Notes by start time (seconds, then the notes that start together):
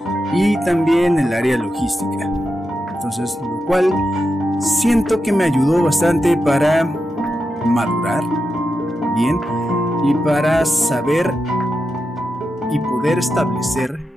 0.05 G2 A#5
0.30 D3 G5
0.55 F5
0.78 A#5
1.03 G5
1.25 A#4
1.51 D4 A#5
1.75 G5
1.99 G2 A#5
2.22 D3 G5
2.46 F5
2.69 A#5
2.94 G5
3.19 A#4
3.42 D4 A#5
3.67 G5
3.91 G2 A#5
4.15 D3 A5
4.40 D4 G5
4.63 D#4 A#5
4.85 D4 A5
5.07 A#4
5.32 A#3 A#5
5.54 A5
5.76 G2 A#5
6.00 D3 A5
6.23 D4 G5
6.47 D#4 A#5
6.69 D4 A5
6.94 A#4
7.17 A#3 A#5
7.40 A5
7.61 A#2 A#5
7.86 F3 C6
8.07 D4 A#5
8.31 D#4 A#5
8.54 D4 C6
8.80 A#4
9.02 A#3 A#5
9.23 C6
9.47 A#2 A#5
9.69 F3 C6
9.91 D4 A#5
10.13 D#4 A#5
10.36 D4 C6
10.61 A#4
10.81 A#3 A#5
11.04 C6
11.26 B2 A5
11.48 F#3 B5
11.72 A5
11.94 A5
12.17 B5
12.41 A4
12.61 A3 A5
12.84 B5
13.07 B2 A5
13.31 F#3 B5
13.55 A5
13.76 A5